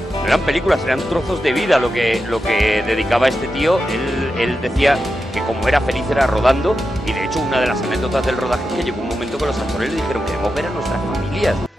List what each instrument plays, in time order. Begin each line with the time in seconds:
0.10 upright bass E1, steel-string acoustic guitar E3 B3 D4 G4, saxophone section B3 E4 G4 D5, kick, open hi-hat
0.28 saxophone section G3 D4 E4 C5, snare, ride
0.39 steel-string acoustic guitar E3 B3 D4 G4, trumpet section D4 G4 B4 E5
0.60 saxophone section G3 D4 E4 B4
0.68 upright bass G1, steel-string acoustic guitar E3 B3 D4 G4, saxophone section F3 B3 D4 A4, grand piano G3 B3 D4 E4, kick, open hi-hat
0.89 saxophone section G3 D4 E4 B4
0.98 steel-string acoustic guitar E3 B3 D4 G4, snare, closed hi-hat
1.07 upright bass B1
1.17 upright bass F#1, saxophone section F3 B3 D4 G4
1.26 upright bass G1, steel-string acoustic guitar G3 B3 F4 G#4, kick, open hi-hat
1.45 saxophone section D4 F4 B4, trumpet section F4 G#4 B4 G5
1.49 saxophone section G#3
1.56 steel-string acoustic guitar G3 B3 F4 G#4, snare, closed hi-hat
1.74 trumpet section F4 G#4 B4 G5
1.84 upright bass B1, steel-string acoustic guitar G3 B3 F4 G#4, grand piano G#3 B3 D4 F4, kick, open hi-hat
2.13 steel-string acoustic guitar G3 B3 F4 G#4, snare, closed hi-hat
2.32 snare, open hi-hat
2.43 upright bass C2, steel-string acoustic guitar C3 G3 B3 E4, grand piano G3 B3 D4 E4, saxophone section B3 E4 G4 D5, trumpet section C4 E4 B4 G5, kick, open hi-hat
2.60 saxophone section G3 B3 E4 C5, kick, ride
2.72 steel-string acoustic guitar C3 G3 B3 E4
2.89 saxophone section G3 C4 E4 B4, open hi-hat
3.01 upright bass G1, steel-string acoustic guitar C3 G3 B3 E4, grand piano G3 B3 D4 E4, kick, open hi-hat
3.30 steel-string acoustic guitar C3 G3 B3 E4, saxophone section F3 B3 D4 A4, snare, closed hi-hat
3.50 saxophone section A3 D4 F4 B4
3.59 upright bass B1, steel-string acoustic guitar B2 F3 A3 D4, kick, open hi-hat
3.77 saxophone section F3 B3 D4 A4, trumpet section F4 B4 D5 A5
3.87 steel-string acoustic guitar B2 F3 A3 D4, snare, closed hi-hat
4.06 saxophone section F3 B3 D4 G#4, grand piano G#3 B3 D4 F4, snare
4.16 upright bass E2, steel-string acoustic guitar E3 G#3 D4 F4, high tom
4.35 trumpet section F4 D5 E5 B5, high tom
4.46 upright bass E2, steel-string acoustic guitar E3 G#3 D4 F4, high tom
4.64 grand piano A2 G3 B3 C4 E4, mid tom
4.75 steel-string acoustic guitar A2 G3 C4 E4, upright bass A2, trombone section E3 A3 C4 G4, kick, crash
4.93 snare
5.04 upright bass F2, steel-string acoustic guitar A2 G3 C4 E4, kick, hi-hat pedal, ride
5.22 ride
5.33 upright bass E2, steel-string acoustic guitar A2 G3 C4 E4, trombone section G3 C4 E4 A4, kick, ride
5.51 trombone section E3 A3 C4 G4
5.62 upright bass C2, steel-string acoustic guitar A2 G3 C4 E4, kick, hi-hat pedal, ride
5.80 grand piano G3 A3 B3 C#4 E4
5.90 upright bass A1, steel-string acoustic guitar A2 G3, trombone section G3 A3 C#4 D#4 E4, kick, ride
5.94 steel-string acoustic guitar C#4 E4
6.06 trombone section G3 A3 C#4 E4
6.21 upright bass B1, steel-string acoustic guitar A2 G3 C#4 E4, kick, hi-hat pedal, ride
6.38 grand piano G3 A3 B3 C#4 E4, ride
6.49 upright bass C#2, steel-string acoustic guitar A2 G3 C#4, trombone section E3 G3 A3 C#4, kick, ride
6.53 steel-string acoustic guitar E4
6.65 trombone section E3 G3 A3 C#4, grand piano G3 A3 B3 C#4 G4
6.78 upright bass A1, steel-string acoustic guitar A2 G3 C#4 E4, kick, hi-hat pedal, ride
6.96 kick, ride
7.06 upright bass D2, steel-string acoustic guitar D3 F#3 A3, trombone section F#3 C#4 D4 A4, kick, ride
7.10 steel-string acoustic guitar C#4
7.36 upright bass A#1, steel-string acoustic guitar D3 F#3 A3 C#4, kick, hi-hat pedal, ride
7.54 grand piano F#3 A3 C#4 D4 E4, muted upright bass stroke
7.64 upright bass A1, steel-string acoustic guitar D3 F#3 A3 C#4, trombone section E3 A3 C#4 G#4, kick, ride
7.82 trombone section D3 A3 C#4 F#4, grand piano F#3 A3 C#4 D4 E4, snare, ride
7.94 upright bass C#2, steel-string acoustic guitar D3 F#3 A3 C#4, kick, hi-hat pedal, ride
8.11 trombone section G#3 C4 D4 F4, snare, ride
8.23 upright bass D2, steel-string acoustic guitar A#2 G#3 C4 D4, kick, ride
8.41 trombone section F3 C4 D4 G#4, ride
8.52 upright bass E2, steel-string acoustic guitar A#2 G#3 C4 D4, kick, hi-hat pedal, ride
8.69 grand piano G#3 A#3 C4 D4 F4, snare, ride
8.81 upright bass F2, steel-string acoustic guitar A#2 G#3 C4 D4, kick, ride
9.00 grand piano G#3 A#3 C4 D4 F4
9.11 upright bass D2, steel-string acoustic guitar A#2 G#3 C4 D4, kick, hi-hat pedal, ride
9.21 snare
9.28 snare, ride
9.39 upright bass C2, steel-string acoustic guitar C3 E3 A3 D4, trombone section E3 A3 D4 G4, kick, ride
9.56 grand piano G3 A3 C4 D4 E4, snare, ride
9.69 upright bass E2, steel-string acoustic guitar C3 E3 A3 D4, kick, hi-hat pedal, ride
9.78 snare
9.86 muted upright bass stroke, snare, ride
9.97 upright bass D2, steel-string acoustic guitar C3 E3 A3, trombone section G3 D4 E4 A4, kick, ride
10.01 steel-string acoustic guitar D4
10.13 trombone section E3 A3 D4 G4
10.27 upright bass C2, steel-string acoustic guitar C3 E3 A3 D4, kick, hi-hat pedal, ride
10.44 ride
10.54 upright bass A1, steel-string acoustic guitar A2 G3 C#4, trombone section G3 A3 C#4 E4, kick, ride
10.59 steel-string acoustic guitar E4
10.73 trombone section G3 A3 C#4 E4
10.85 upright bass B1, steel-string acoustic guitar A2 G3 C#4 E4, kick, hi-hat pedal, ride
11.02 grand piano G3 A3 B3 C#4 E4
11.12 upright bass G1, steel-string acoustic guitar A2 G3, trombone section E3 G3 A3 C#4, kick, ride
11.16 steel-string acoustic guitar C#4 E4
11.31 trombone section E3 G3 A3 C#4
11.43 upright bass E1, steel-string acoustic guitar A2 G3 C#4 E4, kick, hi-hat pedal, ride
11.61 grand piano F3 A3 C4 D4 E4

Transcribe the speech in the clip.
no eran películas, eran trozos de vida lo que, lo que dedicaba este tío. Él, él decía que como era feliz era rodando y de hecho una de las anécdotas del rodaje es que llegó un momento que los actores le dijeron queremos ver a nuestras familias,